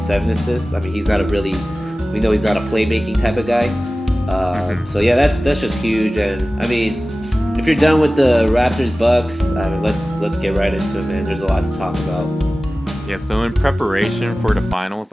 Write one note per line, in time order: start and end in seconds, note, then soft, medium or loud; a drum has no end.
0.00 0.33 E3 medium
0.13 0.32 A#3 medium
0.13 kick medium
0.13 closed hi-hat medium
0.25 0.64 E2 medium
0.36 0.85 D3 medium
0.36 0.55 D4 medium
0.36 snare medium
0.36 closed hi-hat medium
0.59 0.79 D4 medium
0.59 closed hi-hat medium
0.71 0.91 E2 medium
0.83 1.02 E4 medium
0.83 closed hi-hat medium
1.05 1.26 E2 medium
1.05 1.22 F#3 medium
1.05 1.22 G#3 medium
1.05 1.22 C#4 medium
1.05 1.25 E4 medium
1.05 kick medium
1.05 closed hi-hat medium
1.29 1.95 E3 medium
1.29 1.48 D#4 medium
1.29 kick medium
1.29 closed hi-hat medium
1.52 1.72 C#2 medium
1.52 1.72 D#4 medium
1.52 snare medium
1.52 closed hi-hat medium
1.75 1.95 E4 medium
1.75 closed hi-hat soft
1.98 2.19 C#2 medium
1.98 2.47 F#3 medium
1.98 2.18 F#4 medium
1.98 closed hi-hat medium
2.22 2.41 F#4 medium
2.22 kick medium
2.22 closed hi-hat medium
2.34 2.73 C#2 medium
2.45 2.91 G#3 medium
2.45 2.64 E4 medium
2.45 snare medium
2.45 closed hi-hat medium
2.68 2.87 G#4 medium
2.68 snare soft
2.68 closed hi-hat medium
2.80 3.00 D#2 medium
2.92 3.16 F#3 medium
2.92 3.11 F#4 medium
2.92 closed hi-hat soft
3.15 3.34 G#1 medium
3.15 3.61 G#3 medium
3.15 3.34 F4 medium
3.15 kick loud
3.15 closed hi-hat medium
3.38 3.57 D#4 medium
3.38 closed hi-hat medium
3.61 3.81 F#1 medium
3.61 3.77 F#3 medium
3.61 3.77 A#3 medium
3.61 3.77 C4 medium
3.61 4.50 C4 medium
3.61 3.80 D#4 medium
3.61 snare loud
3.61 closed hi-hat medium
3.84 4.03 F4 medium
3.84 snare soft
3.84 closed hi-hat soft
4.07 4.27 F#1 medium
4.07 4.24 F#3 medium
4.07 4.24 A#3 medium
4.07 4.24 C4 medium
4.07 4.27 D#4 medium
4.07 kick medium
4.07 closed hi-hat medium
4.31 4.50 C4 medium
4.31 kick medium
4.31 closed hi-hat medium
4.43 4.82 F#1 medium
4.53 4.73 D#4 medium
4.53 snare medium
4.77 4.96 D#4 medium
4.77 high tom medium
4.89 5.09 F#1 medium
4.89 mid tom medium
5.00 5.20 F4 medium
5.00 mid tom medium
5.23 5.43 D#2 medium
5.23 5.56 F#3 medium
5.23 5.56 D#4 medium
5.23 5.56 F4 medium
5.23 5.43 F4 medium
5.23 kick loud
5.23 closed hi-hat medium
5.47 6.18 F#3 medium
5.47 5.66 D#4 medium
5.47 kick medium
5.47 closed hi-hat medium
5.70 5.90 C#2 medium
5.70 5.89 D#4 medium
5.70 snare medium
5.70 closed hi-hat medium
5.93 6.12 F4 medium
5.93 closed hi-hat medium
6.16 6.36 C#2 medium
6.16 6.65 G#3 medium
6.16 6.35 F#4 medium
6.16 closed hi-hat medium
6.40 6.59 F#4 medium
6.40 kick medium
6.40 closed hi-hat medium
6.51 6.90 C#2 medium
6.63 7.09 A#3 medium
6.63 6.82 F4 medium
6.63 snare medium
6.63 closed hi-hat medium
6.86 7.05 G#4 medium
6.86 closed hi-hat soft
6.97 7.17 C#2 medium
7.09 7.31 G#3 medium
7.09 7.28 F#4 medium
7.09 snare soft
7.09 closed hi-hat medium
7.32 7.52 G2 medium
7.32 7.80 A#3 loud
7.32 7.51 E4 medium
7.32 kick loud
7.32 closed hi-hat medium
7.55 7.74 D4 medium
7.55 kick medium
7.55 closed hi-hat soft
7.78 7.98 E2 medium
7.78 7.94 G3 medium
7.78 7.94 A#3 medium
7.78 7.94 D4 medium
7.78 7.98 D4 medium
7.78 8.71 D4 medium
7.78 snare loud
7.78 closed hi-hat medium
8.02 8.21 E4 medium
8.02 closed hi-hat soft
8.24 8.44 E2 medium
8.24 8.41 G3 medium
8.24 8.41 A#3 soft
8.24 8.41 D4 medium
8.24 8.44 D4 medium
8.24 snare soft
8.24 closed hi-hat medium
8.47 8.67 A#3 medium
8.47 kick medium
8.47 closed hi-hat medium
8.59 8.98 E2 medium
8.71 8.90 D4 medium
8.71 snare loud
8.71 closed hi-hat medium
8.94 9.13 D4 medium
8.94 closed hi-hat medium
9.06 9.25 E2 medium
9.17 9.36 E4 medium
9.17 closed hi-hat medium
9.40 9.60 E2 medium
9.40 9.56 F#3 medium
9.40 9.56 G#3 medium
9.40 9.56 C#4 medium
9.40 9.59 E4 medium
9.40 kick medium
9.40 closed hi-hat medium
9.63 10.35 E3 medium
9.63 9.82 D#4 medium
9.63 kick medium
9.63 closed hi-hat medium
9.86 10.06 C#2 medium
9.86 10.05 D#4 medium
9.86 snare medium
9.86 closed hi-hat medium
10.10 10.29 E4 medium
10.10 closed hi-hat medium
10.32 10.52 C#2 medium
10.32 10.79 F#3 medium
10.32 10.52 F#4 medium
10.32 closed hi-hat medium
10.56 10.75 F#4 medium
10.56 kick medium
10.56 closed hi-hat medium
10.67 11.06 C#2 medium
10.78 11.22 G#3 loud
10.78 10.98 E4 medium
10.78 snare loud
10.78 closed hi-hat medium
11.02 11.21 G#4 medium
11.02 closed hi-hat medium
11.14 11.33 D2 medium
11.25 11.36 E3 medium
11.25 11.44 F#4 medium
11.25 closed hi-hat medium
11.48 11.68 D#2 medium
11.48 13.06 D#3 medium
11.48 12.13 F#3 medium
11.48 12.13 A#3 medium
11.48 12.13 D#4 medium
11.48 11.67 F4 medium
11.48 kick loud
11.48 closed hi-hat medium
11.71 11.90 D#4 medium
11.71 snare soft
11.71 closed hi-hat medium
11.94 12.14 C#2 medium
11.94 12.13 D#4 medium
11.94 snare loud
11.94 closed hi-hat medium
12.17 12.50 F#3 medium
12.17 12.50 A#3 medium
12.17 12.50 D#4 medium
12.17 12.37 F4 medium
12.17 closed hi-hat soft
12.40 12.60 C#2 medium
12.40 12.59 D#4 medium
12.40 kick medium
12.40 closed hi-hat medium
12.63 12.83 C#4 medium
12.63 kick medium
12.63 closed hi-hat medium
12.75 13.14 C#2 medium
12.87 13.06 D#4 medium
12.87 snare loud
12.87 closed hi-hat medium
13.09 13.28 D#4 medium
13.09 closed hi-hat medium
13.21 13.41 C#2 medium
13.32 13.52 F4 medium
13.32 kick medium
13.32 closed hi-hat medium
13.56 13.75 F#2 medium
13.56 13.75 F#4 medium
13.56 kick loud
13.56 closed hi-hat medium
13.79 13.98 F4 medium
13.79 closed hi-hat medium
14.02 14.31 A#2 medium
14.02 14.34 F#3 medium
14.02 14.34 A#3 medium
14.02 14.34 C#4 medium
14.02 14.21 F4 medium
14.02 snare loud
14.02 closed hi-hat medium
14.25 14.43 F3 medium
14.25 14.44 D#4 medium
14.25 closed hi-hat medium
14.36 14.73 A#2 medium
14.42 14.50 G#3 medium
14.48 14.73 F#3 medium
14.48 14.73 A#3 soft
14.48 14.73 C#4 medium
14.48 14.67 F#4 medium
14.48 kick medium
14.48 closed hi-hat medium